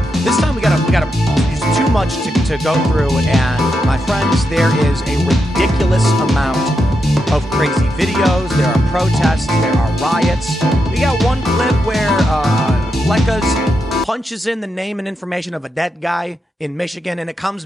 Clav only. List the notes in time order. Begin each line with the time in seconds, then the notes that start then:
Already playing: G3 C4 D4 F4 A4
0.28 G3 C4 D4 F4 A4
0.63 F3 C4 D4 E4 A4
0.88 F3 C4 D4 E4 A4
1.62 F3 C4 D4 E4 A4
1.75 F3 C4 D4 E4 A4
2.74 F3 C4 D4 E4 B4
2.84 G3 B3 C4 E4 A4
3.58 G3 B3 C4 E4 A4
3.72 G3 B3 C4 E4 A4
3.83 G3 B3 C4 E4 A4
4.21 G3 B3 C4 E4 A4
4.57 G3 B3 C4 E4 A4
4.81 G3 C4 E4 F4 A4
5.55 G3 C4 E4 F4 A4
5.69 G3 C4 E4 F4 A4
6.04 G3 C4 E4 F4 A4
6.43 G3 C4 E4 F4 C5
6.53 G3 C4 E4 F4 G4
6.78 G3 C4 D4 F4 A4
7.52 G3 C4 D4 F4 A4
7.66 G3 C4 D4 F4 A4
7.76 G3 C4 D4 F4 A4
8.15 G3 C4 D4 F4 A4
8.50 F3 C4 D4 E4 A4
8.75 F3 C4 D4 E4 A4
9.48 F3 C4 D4 E4 A4
9.62 F3 C4 D4 E4 A4
10.61 F3 C4 D4 E4 B4
10.72 G3 B3 C4 A4
11.45 G3 B3 C4 E4 A4
11.59 G3 B3 C4 E4 A4
11.70 G3 B3 C4 E4 A4
12.08 G3 B3 C4 E4 A4
12.43 G3 B3 C4 E4 A4
12.68 G3 C4 E4 F4 A4
13.41 G3 C4 E4 F4 A4
13.55 G3 C4 E4 F4 A4
13.91 G3 C4 E4 F4 A4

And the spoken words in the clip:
This time we gotta, we gotta, it's too much to, to go through. And my friends, there is a ridiculous amount of crazy videos. There are protests. There are riots. We got one clip where, uh, uh, Fleccas punches in the name and information of a dead guy in Michigan and it comes